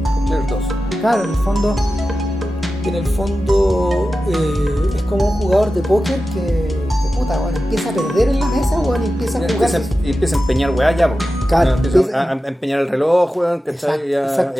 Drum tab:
HH |x-----x-----x-----x-----x-----x-----x-----x-----|x-----x-----x-----x-----x-----x-----x-----x-----|x-----x-----x-----x-----x-----x-----x-x-x-x-----|x-----x-----x-----x-----x-----x-----x-----x-----|
SD |------------------r-----o--------r--------------|---------r--------r-----o-----------------------|------------------r-----o--------r--------------|---------r--------r-----o-----------------------|
BD |o-----------------------------------o-----------|o-----------------------------------o-----------|o-----------------------------o-----o-----------|o-----------------------------------o-----------|

HH |x-----x-----x-----x-----x-----x-----x-----x-----|x-----x-----x-----x-----x-----x-----x-----x-----|x-----x-----x-----x-----x-----x-----x-x-x-x-----|
SD |------------------r-----o--------r--------------|---------r--------r-----o-----------------------|------------------r-----o--------r--------------|
BD |o-----------------------------------o-----------|o-----------------------------------o-----------|o-----------------------------o-----o-----------|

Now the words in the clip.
Con Clerks 2. Claro, en el fondo, en el fondo eh, es como un jugador de póker que, que puta, bueno, empieza a perder en la mesa, bueno, y empieza a jugar. Empieza, a empeñar weá ya, weón. Claro, Ya empieza empieza- a, a empeñar el reloj, weón, Ya exacto.